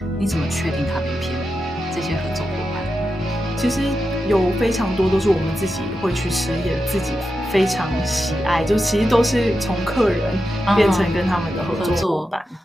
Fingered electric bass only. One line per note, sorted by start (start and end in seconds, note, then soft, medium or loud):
0.00 0.30 F#1 medium
0.31 0.83 E1 medium
0.85 2.08 E1 medium
2.12 2.81 F#1 medium
2.84 3.19 G#1 medium
3.20 3.72 A1 medium
3.74 4.26 A1 medium
4.30 4.98 A1 medium
5.02 6.07 F#1 medium
6.11 6.62 B1 medium
6.64 7.87 B1 medium
7.91 8.60 C#2 medium
8.63 8.98 G#1 loud
9.00 9.51 A1 loud
9.54 10.05 A1 medium
10.08 10.77 A1 loud
10.80 11.85 F#1 medium
11.90 12.03 E1 loud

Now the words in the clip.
你怎么确定他没骗你？这些合作伙伴？其实有非常多都是我们自己会去吃一些自己非常喜爱，就其实都是从客人变成跟他们的合作伙伴，